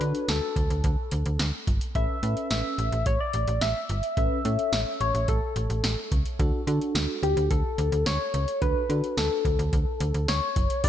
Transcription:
0.00 0.13 D3 loud
0.00 0.86 D4 medium
0.00 0.86 F#4 medium
0.00 0.86 A4 medium
0.00 0.31 B4 loud
0.00 closed hi-hat medium
0.15 closed hi-hat soft
0.28 0.41 D2 medium
0.28 1.40 A4 medium
0.28 snare loud
0.28 closed hi-hat medium
0.56 0.68 D2 medium
0.56 kick medium
0.56 closed hi-hat medium
0.70 0.82 D2 medium
0.70 closed hi-hat medium
0.84 0.96 D2 loud
0.84 kick medium
0.84 closed hi-hat medium
1.11 1.24 D2 medium
1.11 closed hi-hat medium
1.26 1.38 D2 medium
1.26 closed hi-hat medium
1.39 1.52 D2 loud
1.39 snare loud
1.39 closed hi-hat medium
1.67 1.79 G1 medium
1.67 kick medium
1.67 closed hi-hat medium
1.81 closed hi-hat medium
1.95 2.07 A1 loud
1.95 2.17 C#4 medium
1.95 2.17 A4 medium
1.95 2.17 B4 medium
1.95 2.47 E5 loud
1.95 kick loud
1.95 closed hi-hat medium
2.23 2.35 A2 medium
2.23 3.09 C#4 medium
2.23 3.09 A4 medium
2.23 3.09 B4 medium
2.23 closed hi-hat medium
2.37 closed hi-hat soft
2.50 2.63 A1 loud
2.50 3.08 E5 loud
2.50 snare loud
2.50 closed hi-hat medium
2.78 2.90 A1 loud
2.78 closed hi-hat medium
2.92 3.04 A1 medium
2.92 closed hi-hat medium
3.06 3.18 A1 loud
3.06 3.22 C#5 loud
3.06 kick medium
3.06 closed hi-hat medium
3.21 3.63 D5 loud
3.33 3.46 A1 medium
3.33 closed hi-hat medium
3.48 3.60 A1 loud
3.48 closed hi-hat medium
3.61 3.74 A1 loud
3.61 4.17 E5 loud
3.61 snare loud
3.61 closed hi-hat medium
3.89 4.02 G1 loud
3.89 closed hi-hat medium
4.03 closed hi-hat medium
4.17 4.29 A1 loud
4.17 4.39 C#4 medium
4.17 4.39 A4 medium
4.17 4.39 B4 medium
4.17 5.02 E5 loud
4.17 kick loud
4.17 closed hi-hat medium
4.45 4.57 A2 loud
4.45 5.31 C#4 medium
4.45 5.31 A4 medium
4.45 5.31 C#5 medium
4.45 closed hi-hat medium
4.59 closed hi-hat soft
4.73 4.85 A1 loud
4.73 snare loud
4.73 closed hi-hat medium
5.01 5.13 A1 medium
5.01 5.30 C#5 loud
5.01 closed hi-hat medium
5.14 5.27 A1 loud
5.14 closed hi-hat medium
5.28 5.40 A1 loud
5.28 6.12 A4 medium
5.28 kick medium
5.28 closed hi-hat medium
5.56 5.68 A1 loud
5.56 closed hi-hat medium
5.70 5.82 A1 loud
5.70 closed hi-hat medium
5.84 5.96 A1 loud
5.84 snare loud
5.84 closed hi-hat medium
6.12 6.24 C#2 medium
6.12 kick medium
6.12 closed hi-hat medium
6.26 closed hi-hat medium
6.39 6.52 D2 loud
6.39 6.61 D4 medium
6.39 6.61 F#4 medium
6.39 6.61 A4 medium
6.39 kick loud
6.39 closed hi-hat medium
6.67 6.79 D3 loud
6.67 7.53 D4 medium
6.67 7.53 F#4 medium
6.67 7.53 A4 medium
6.67 closed hi-hat medium
6.81 closed hi-hat soft
6.95 7.07 D2 loud
6.95 snare loud
6.95 closed hi-hat medium
7.23 7.35 D2 medium
7.23 7.49 G4 medium
7.23 closed hi-hat medium
7.37 7.49 D2 medium
7.37 closed hi-hat medium
7.51 7.63 D2 loud
7.51 8.08 A4 loud
7.51 kick medium
7.51 closed hi-hat medium
7.78 7.90 D2 loud
7.78 closed hi-hat medium
7.92 8.04 D2 medium
7.92 closed hi-hat medium
8.06 8.18 D2 loud
8.06 8.63 C#5 loud
8.06 snare loud
8.06 closed hi-hat medium
8.34 8.46 C#2 loud
8.34 closed hi-hat medium
8.48 closed hi-hat medium
8.62 8.74 D2 loud
8.62 8.83 D4 medium
8.62 8.83 F#4 medium
8.62 8.83 A4 medium
8.62 9.19 B4 loud
8.62 kick loud
8.62 closed hi-hat medium
8.89 9.02 D3 loud
8.89 9.75 D4 medium
8.89 9.75 F#4 medium
8.89 9.75 A4 medium
8.89 closed hi-hat medium
9.04 closed hi-hat soft
9.17 9.29 D2 medium
9.17 10.28 A4 medium
9.17 snare loud
9.17 closed hi-hat medium
9.45 9.57 D2 loud
9.45 kick medium
9.45 closed hi-hat medium
9.59 9.71 D2 loud
9.59 closed hi-hat medium
9.73 9.85 D2 loud
9.73 kick medium
9.73 closed hi-hat medium
10.00 10.13 D2 loud
10.00 closed hi-hat medium
10.14 10.27 D2 medium
10.14 closed hi-hat medium
10.28 10.41 D2 loud
10.28 10.86 C#5 loud
10.28 snare loud
10.28 closed hi-hat medium
10.56 10.68 F#1 medium
10.56 kick medium
10.56 closed hi-hat medium
10.70 closed hi-hat medium
10.84 10.89 G1 loud
10.84 10.89 D3 medium
10.84 10.89 G3 medium
10.84 10.89 B3 medium
10.84 10.89 D4 medium
10.84 10.89 G4 medium
10.84 10.89 B4 medium
10.84 10.89 D5 loud
10.84 kick loud
10.84 closed hi-hat medium
10.84 crash loud

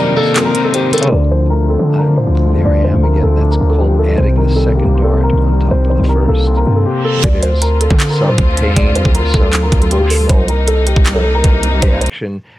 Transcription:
0.00 0.54 C3 loud
0.00 1.09 C3 medium
0.00 0.73 D#3 medium
0.00 0.16 G3 medium
0.00 1.09 A#3 medium
0.00 1.09 D#4 medium
0.00 0.12 A#4 medium
0.00 0.32 D5 medium
0.17 0.93 A#3 medium
0.17 0.44 A4 loud
0.36 1.12 C4 medium
0.36 clap loud
0.36 closed hi-hat medium
0.45 0.60 A#4 medium
0.55 1.12 C3 medium
0.55 closed hi-hat medium
0.64 0.72 A4 medium
0.74 1.12 D#3 medium
0.74 0.89 G4 medium
0.74 0.92 C5 medium
0.74 closed hi-hat medium
0.93 1.12 G3 medium
0.93 1.08 A4 medium
0.93 1.11 A#4 medium
0.93 closed hi-hat medium
0.93 open hi-hat medium
0.98 closed hi-hat medium
1.03 closed hi-hat medium
1.07 closed hi-hat medium
1.12 1.76 D2 loud
1.12 4.15 D3 medium
1.12 2.06 D3 medium
1.12 6.82 C4 medium
1.12 4.15 F4 medium
1.12 1.27 D5 medium
1.31 2.26 F3 medium
1.31 1.46 C5 medium
1.50 2.45 A3 medium
1.50 1.65 A#4 medium
1.69 1.88 C4 medium
1.69 1.97 A4 medium
1.79 2.19 D3 loud
1.89 2.84 D4 medium
1.98 2.13 A#4 medium
2.08 2.64 D3 medium
2.17 2.26 A2 medium
2.17 2.62 C5 medium
2.27 2.57 D2 loud
2.27 2.83 F3 medium
2.46 3.02 A3 medium
2.56 2.65 F2 loud
2.65 2.86 D2 loud
2.65 3.59 D3 loud
2.65 2.80 D5 medium
2.84 2.93 F2 medium
2.84 3.79 F3 medium
2.84 2.99 C5 medium
2.94 3.21 D2 loud
3.03 3.98 A3 medium
3.03 3.18 A#4 medium
3.22 3.59 D2 loud
3.22 3.41 C4 medium
3.22 3.50 A4 medium
3.42 4.18 D4 loud
3.51 3.66 A#4 medium
3.60 4.16 D2 loud
3.60 4.18 D3 medium
3.70 3.77 A4 medium
3.80 4.18 F3 medium
3.80 3.95 G4 medium
3.99 4.18 A3 medium
3.99 4.14 A4 medium
4.18 4.82 C2 loud
4.18 5.12 C3 medium
4.18 6.83 D#3 medium
4.18 6.83 A#4 medium
4.18 4.32 C5 medium
4.37 5.31 D#3 medium
4.37 4.52 A#4 medium
4.56 4.74 G3 medium
4.56 4.71 A4 medium
4.75 5.51 A#3 medium
4.75 5.02 G4 medium
4.85 5.31 C2 loud
4.95 5.90 C4 medium
5.04 5.19 A4 medium
5.13 5.70 C3 medium
5.23 5.68 A#4 medium
5.32 5.69 C2 loud
5.32 5.89 D#3 medium
5.52 6.08 G3 medium
5.71 5.98 C2 loud
5.71 6.65 C3 loud
5.71 5.86 C5 medium
5.90 6.86 D#3 medium
5.90 6.05 C5 medium
5.99 6.27 C2 loud
6.09 6.28 G3 medium
6.09 6.24 A#4 medium
6.28 6.65 C2 loud
6.28 7.24 A#3 medium
6.28 6.55 A4 medium
6.47 7.24 C4 medium
6.47 reverse cymbal medium
6.57 6.72 A#4 medium
6.66 6.85 G2 loud
6.66 7.24 C3 medium
6.76 6.83 A4 medium
6.86 7.00 G4 medium
7.05 7.19 A4 medium
7.24 7.88 D2 loud
7.24 10.26 D3 medium
7.24 10.26 C4 medium
7.24 10.26 F4 medium
7.24 7.38 D5 medium
7.24 kick loud
7.24 closed hi-hat medium
7.43 7.58 C5 medium
7.43 closed hi-hat medium
7.62 7.77 A#4 medium
7.62 closed hi-hat medium
7.81 8.08 A4 medium
7.81 closed hi-hat medium
7.90 8.30 D3 loud
7.90 kick medium
8.00 clap loud
8.00 closed hi-hat medium
8.10 8.24 A#4 medium
8.29 8.38 A2 loud
8.29 8.74 C5 medium
8.38 8.68 D2 loud
8.38 kick loud
8.38 closed hi-hat medium
8.57 closed hi-hat medium
8.67 8.76 F2 loud
8.76 8.97 D2 loud
8.76 8.91 D5 medium
8.76 kick loud
8.76 closed hi-hat medium
8.95 9.05 F2 loud
8.95 9.10 C5 medium
8.95 closed hi-hat medium
9.05 9.33 D2 loud
9.05 kick loud
9.15 9.30 A#4 medium
9.15 closed hi-hat medium
9.34 9.71 D2 loud
9.34 9.61 A4 medium
9.34 kick loud
9.53 clap loud
9.53 closed hi-hat medium
9.63 9.77 A#4 medium
9.72 10.27 D2 loud
9.72 kick loud
9.72 closed hi-hat medium
9.82 9.89 A4 medium
9.82 closed hi-hat medium
9.91 10.06 G4 medium
9.91 closed hi-hat medium
10.10 10.25 A4 medium
10.10 open hi-hat medium
10.29 10.94 C2 loud
10.29 12.10 C3 medium
10.29 12.10 A#3 medium
10.29 12.10 D#4 medium
10.29 10.44 C5 medium
10.29 kick loud
10.29 closed hi-hat medium
10.48 10.64 A#4 medium
10.48 closed hi-hat medium
10.68 10.82 A4 medium
10.68 closed hi-hat medium
10.87 11.14 G4 medium
10.87 closed hi-hat medium
10.96 11.42 C2 loud
10.96 kick loud
11.06 clap loud
11.06 closed hi-hat medium
11.15 11.30 A4 medium
11.35 11.80 A#4 medium
11.44 11.81 C2 loud
11.44 kick loud
11.44 closed hi-hat medium
11.63 closed hi-hat medium
11.82 12.10 C2 loud
11.82 11.97 C5 medium
11.82 kick loud
11.82 closed hi-hat medium
12.01 12.10 C5 medium
12.01 closed hi-hat medium
12.06 closed hi-hat medium

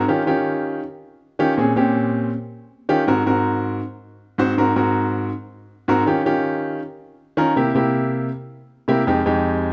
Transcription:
0.08 0.21 D#3 medium
0.08 0.21 C#4 medium
0.08 0.22 F4 medium
0.08 0.22 G4 medium
0.27 0.79 D#3 medium
0.27 0.79 C#4 medium
0.27 0.79 F4 medium
0.27 0.79 G4 medium
1.39 1.52 D#3 medium
1.39 1.52 C#4 medium
1.39 1.52 F4 medium
1.39 1.53 G4 loud
1.58 1.71 A#2 medium
1.58 1.71 C4 medium
1.58 1.71 C#4 medium
1.58 1.71 G#4 medium
1.76 2.29 A#2 medium
1.76 2.29 C4 medium
1.76 2.29 C#4 medium
1.76 2.29 G4 medium
2.89 3.02 D#3 medium
2.89 3.02 C#4 medium
2.89 3.02 F4 medium
2.89 3.02 G4 loud
3.07 3.21 G#2 medium
3.07 3.21 C4 medium
3.07 3.21 F#4 medium
3.07 3.21 A#4 loud
3.26 3.79 G#2 medium
3.26 3.79 C4 medium
3.26 3.79 F#4 medium
3.26 3.79 A#4 medium
4.38 4.52 G#2 medium
4.38 4.52 C4 medium
4.38 4.52 F#4 medium
4.38 4.52 C5 loud
4.58 4.71 G#2 medium
4.58 4.71 C4 medium
4.58 4.71 F#4 medium
4.58 4.71 A#4 loud
4.76 5.29 G#2 medium
4.76 5.29 C4 medium
4.76 5.29 F#4 medium
4.76 5.29 A#4 medium
5.88 6.01 G#2 medium
5.88 6.02 C4 medium
5.88 6.02 F#4 medium
5.88 6.02 A#4 loud
6.06 6.20 D#3 medium
6.06 6.20 C#4 medium
6.06 6.20 F4 medium
6.06 6.20 G4 loud
6.25 6.78 D#3 medium
6.25 6.79 C#4 medium
6.25 6.79 F4 medium
6.25 6.79 G4 loud
7.37 7.51 D#3 loud
7.37 7.51 C#4 medium
7.37 7.51 F4 medium
7.37 7.51 A#4 loud
7.56 7.70 C3 medium
7.56 7.70 A#3 medium
7.56 7.70 E4 medium
7.56 7.70 G4 medium
7.75 8.28 C3 medium
7.75 8.28 A#3 medium
7.75 8.28 E4 medium
7.75 8.28 G4 medium
8.88 9.01 C3 medium
8.88 9.01 A#3 medium
8.88 9.01 E4 medium
8.88 9.01 G4 loud
9.07 9.20 F2 medium
9.07 9.20 G#3 medium
9.07 9.20 D#4 medium
9.07 9.20 G4 medium
9.26 9.72 F2 medium
9.26 9.72 G#3 medium
9.26 9.72 D#4 medium
9.26 9.72 G4 medium

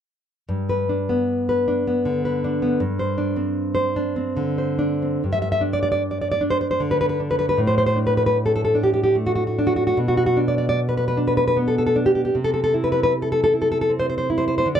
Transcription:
0.49 2.75 G2 medium
0.69 1.48 B4 soft
0.89 1.67 D4 soft
1.09 1.86 B3 soft
1.49 2.24 B4 soft
1.68 2.43 D4 soft
1.87 2.61 B3 soft
2.05 2.80 D3 soft
2.25 2.80 B4 soft
2.44 2.81 D4 soft
2.62 2.80 B3 soft
2.80 5.17 G2 medium
2.99 3.73 C5 soft
3.18 3.95 D4 soft
3.36 4.15 C4 soft
3.75 4.57 C5 medium
3.96 4.77 D4 soft
4.16 5.01 C4 soft
4.37 5.21 D3 soft
4.58 5.22 C5 soft
4.79 5.21 D4 soft
5.02 5.22 C4 soft
5.24 7.58 G2 soft
5.33 5.41 E5 medium
5.42 5.51 E5 medium
5.52 5.62 E5 medium
5.61 6.40 D4 soft
5.73 5.82 D5 soft
5.83 5.91 D5 soft
5.92 6.02 D5 medium
6.11 6.20 D5 soft
6.21 6.30 D5 soft
6.32 6.42 D5 medium
6.41 7.19 D4 soft
6.50 6.60 C5 medium
6.61 6.70 C5 medium
6.71 6.81 C5 medium
6.80 7.60 D3 soft
6.91 7.00 B4 medium
7.01 7.08 B4 medium
7.09 7.20 B4 medium
7.20 7.60 D4 soft
7.31 7.38 B4 medium
7.39 7.48 B4 medium
7.49 7.60 B4 medium
7.58 9.93 A2 soft
7.67 7.77 C5 medium
7.78 7.85 C5 medium
7.86 7.98 C5 medium
7.96 8.74 D4 soft
8.07 8.16 B4 medium
8.17 8.25 B4 medium
8.26 8.37 B4 medium
8.46 8.54 A4 medium
8.56 8.63 A4 medium
8.65 8.76 A4 medium
8.75 9.57 D4 soft
8.84 8.92 G4 soft
8.94 9.02 G4 medium
9.04 9.15 G4 medium
9.15 9.98 A3 soft
9.27 9.34 F#4 medium
9.35 9.46 F#4 medium
9.47 9.57 F#4 soft
9.59 9.99 D4 soft
9.67 9.75 F#4 medium
9.76 9.86 F#4 medium
9.87 9.98 F#4 medium
9.97 12.29 B2 medium
10.08 10.16 F#4 soft
10.17 10.25 F#4 medium
10.26 10.38 F#4 medium
10.37 11.16 D4 soft
10.48 10.57 D5 medium
10.58 10.68 D5 medium
10.69 10.79 D5 medium
10.89 10.96 B4 medium
10.97 11.07 B4 medium
11.08 11.18 B4 medium
11.17 11.95 D4 soft
11.28 11.36 B4 medium
11.37 11.46 B4 medium
11.48 11.57 B4 medium
11.57 12.34 B3 soft
11.68 11.77 A4 medium
11.78 11.85 A4 medium
11.87 11.96 A4 medium
11.96 12.34 D4 soft
12.06 12.14 G4 medium
12.15 12.24 G4 medium
12.25 12.34 G4 medium
12.35 14.64 C3 medium
12.44 12.52 A4 medium
12.54 12.63 A4 medium
12.64 12.73 A4 medium
12.74 13.52 E4 soft
12.84 12.91 B4 medium
12.92 13.02 B4 medium
13.03 13.13 B4 medium
13.22 13.31 A4 medium
13.32 13.42 A4 medium
13.44 13.52 A4 medium
13.53 14.29 E4 soft
13.62 13.70 A4 medium
13.72 13.80 A4 medium
13.81 13.91 A4 medium
13.89 14.67 C4 soft
14.00 14.08 C5 medium
14.10 14.17 C5 medium
14.18 14.29 C5 medium
14.30 14.68 E4 soft
14.38 14.47 C5 medium
14.48 14.57 C5 medium
14.58 14.67 C5 medium
14.66 14.79 D3 medium
14.75 14.79 D5 medium

